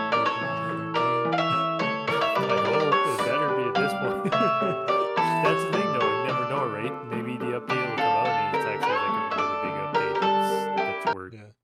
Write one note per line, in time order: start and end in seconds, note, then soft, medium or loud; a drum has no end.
0.00 0.26 A1 medium
0.00 0.41 A3 medium
0.00 0.11 A4 medium
0.00 0.11 C#5 medium
0.12 0.60 E4 soft
0.12 0.60 A4 soft
0.12 0.25 A#4 medium
0.12 0.25 D5 medium
0.12 darbuka tek medium
0.17 0.60 C#5 medium
0.25 0.93 A4 medium
0.25 0.93 C#5 medium
0.41 1.00 A1 medium
0.41 0.97 E3 medium
0.41 darbuka dum medium
0.69 0.97 E4 soft
0.69 1.15 A4 soft
0.69 1.15 C#5 medium
0.69 darbuka tek medium
0.94 1.43 E4 soft
0.94 1.28 A#4 medium
0.94 1.29 D5 medium
0.94 darbuka tek medium
0.98 1.43 E5 medium
1.12 darbuka tek soft
1.24 1.45 E2 medium
1.24 1.80 E3 medium
1.24 darbuka tek medium
1.32 1.38 D5 medium
1.32 1.38 F5 medium
1.38 1.78 C#5 medium
1.38 1.78 E5 medium
1.52 1.97 E4 soft
1.52 1.98 A4 soft
1.52 1.98 C#5 medium
1.52 darbuka tek medium
1.79 2.20 D2 medium
1.79 2.35 A3 medium
1.79 2.07 A4 medium
1.79 2.06 C#5 medium
1.79 darbuka tek medium
1.79 darbuka dum medium
2.07 2.31 E4 soft
2.07 2.31 A4 soft
2.07 2.20 A#4 medium
2.07 2.31 C#5 medium
2.07 2.21 D5 medium
2.07 darbuka tek medium
2.21 2.35 C#5 medium
2.21 2.35 E5 medium
2.35 2.96 G1 medium
2.35 2.91 G3 medium
2.35 2.42 B4 medium
2.35 2.42 D5 medium
2.35 darbuka dum medium
2.42 2.47 A#4 medium
2.42 2.48 D5 medium
2.48 2.55 A#4 medium
2.48 2.56 D5 medium
2.56 2.65 A#4 medium
2.56 2.64 D5 medium
2.64 2.91 D4 soft
2.64 2.92 G4 soft
2.64 2.72 A#4 medium
2.64 2.92 B4 soft
2.64 2.72 D5 medium
2.64 darbuka tek medium
2.73 2.80 A#4 medium
2.73 2.79 D5 medium
2.80 2.89 A#4 medium
2.80 2.88 D5 medium
2.92 3.38 D4 soft
2.92 3.38 G4 soft
2.92 3.18 A4 medium
2.92 3.38 B4 medium
2.92 3.18 C#5 medium
2.92 darbuka tek medium
3.06 darbuka tek soft
3.18 3.40 D2 medium
3.18 3.75 D3 medium
3.18 3.72 B4 medium
3.18 3.72 D5 medium
3.18 darbuka tek medium
3.47 3.93 D4 medium
3.47 3.93 G4 soft
3.47 3.93 B4 soft
3.47 darbuka tek medium
3.63 darbuka tek soft
3.75 4.17 G#1 medium
3.75 4.30 G3 medium
3.75 4.16 D5 medium
3.75 4.15 F5 medium
3.75 darbuka tek medium
3.75 darbuka dum medium
4.04 4.27 D4 medium
4.04 4.27 G4 soft
4.04 4.27 B4 medium
4.04 darbuka tek medium
4.32 4.92 A1 medium
4.32 4.87 A3 medium
4.32 4.85 C#5 medium
4.32 4.88 E5 medium
4.32 darbuka dum medium
4.60 4.87 G4 soft
4.60 4.87 A4 soft
4.60 4.87 C#5 medium
4.60 darbuka tek medium
4.88 5.33 G4 soft
4.88 5.33 A4 soft
4.88 5.15 A#4 medium
4.88 5.34 C#5 medium
4.88 5.17 D5 medium
4.88 darbuka tek medium
5.03 darbuka tek soft
5.16 5.37 E2 loud
5.16 5.71 E3 medium
5.16 5.43 E4 medium
5.16 5.46 A4 medium
5.16 darbuka tek medium
5.44 5.89 G4 soft
5.44 5.89 A4 soft
5.44 5.71 A4 medium
5.44 5.71 C#5 medium
5.44 5.89 C#5 medium
5.44 darbuka tek medium
5.59 darbuka tek soft
5.72 6.12 A1 medium
5.72 6.27 A3 medium
5.72 5.99 A4 medium
5.72 6.00 D5 loud
5.72 darbuka tek medium
5.72 darbuka dum medium
6.00 6.23 G4 soft
6.00 6.23 A4 soft
6.00 6.28 A4 medium
6.00 6.28 C#5 medium
6.00 6.23 C#5 medium
6.00 darbuka tek medium
6.27 6.87 D2 medium
6.27 6.82 D3 medium
6.27 7.65 A4 medium
6.27 7.65 D5 medium
6.27 darbuka dum medium
6.43 darbuka tek soft
6.55 6.82 D4 medium
6.55 6.82 F4 soft
6.55 6.83 A4 medium
6.55 darbuka tek medium
6.83 7.29 D4 soft
6.83 7.29 F4 soft
6.83 7.29 A4 medium
6.83 darbuka tek medium
7.12 7.32 A1 medium
7.12 7.67 A3 medium
7.12 darbuka tek medium
7.26 darbuka tek soft
7.40 7.85 D4 soft
7.40 7.85 F4 soft
7.40 7.85 A4 medium
7.40 darbuka tek medium
7.55 darbuka tek soft
7.68 8.07 D2 medium
7.68 8.23 D3 medium
7.68 7.95 D4 medium
7.68 7.95 G4 medium
7.68 darbuka tek medium
7.68 darbuka dum medium
7.83 darbuka dum medium
7.96 8.19 D4 soft
7.96 8.19 F4 soft
7.96 8.24 F4 medium
7.96 8.19 A4 medium
7.96 8.23 A4 medium
7.96 darbuka tek medium
8.11 darbuka tek medium
8.24 8.83 D2 medium
8.24 8.79 D3 medium
8.24 8.51 F4 medium
8.24 8.51 A4 medium
8.52 8.78 D4 soft
8.52 8.79 F4 soft
8.52 8.80 G4 medium
8.52 8.79 A4 medium
8.52 8.79 A#4 medium
8.79 9.25 D4 soft
8.79 9.25 F4 soft
8.79 9.25 A4 soft
8.79 9.27 A4 medium
8.79 9.27 C#5 medium
9.08 9.47 A1 medium
9.08 9.63 A3 medium
9.30 9.37 C#5 soft
9.30 9.38 E5 medium
9.35 9.81 D4 soft
9.35 9.81 F4 soft
9.35 9.81 A4 soft
9.35 9.89 A4 medium
9.35 9.90 D5 medium
9.64 10.04 D2 medium
9.64 10.19 D3 medium
9.92 10.15 D4 soft
9.92 10.15 F4 soft
9.92 10.13 G4 medium
9.92 10.15 A4 medium
9.92 10.13 A#4 medium
10.14 10.21 G4 soft
10.14 10.22 A#4 medium
10.20 10.80 G1 medium
10.20 10.75 G3 medium
10.20 10.74 D4 medium
10.20 10.79 A4 medium
10.49 10.75 D4 soft
10.49 10.75 G4 soft
10.49 10.75 A#4 medium
10.76 11.13 D4 soft
10.76 11.05 E4 medium
10.76 11.13 G4 soft
10.76 11.03 G4 medium
10.76 11.13 A#4 medium
11.05 11.13 D2 medium
11.05 11.13 D3 medium
11.05 11.13 G4 medium
11.05 11.13 A#4 medium